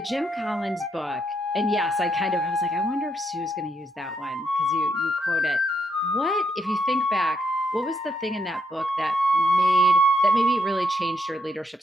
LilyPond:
\new Staff \with { instrumentName = "Flute" } { \time 4/4 \key des \lydian \tempo 4 = 62 f''8. g''16 aes''2~ aes''8. r16 | bes''16 c'''16 des'''8 f'''16 g'''8 f'''16 ees'''8. des'''8. c'''8 | bes''8. c'''16 des'''2~ des'''8. r16 | }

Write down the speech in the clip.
Jim Collins book, and yes, I kind of I was like, I wonder if Sue's going to use that one because you you quote it. What if you think back? What was the thing in that book that made that maybe really changed your leadership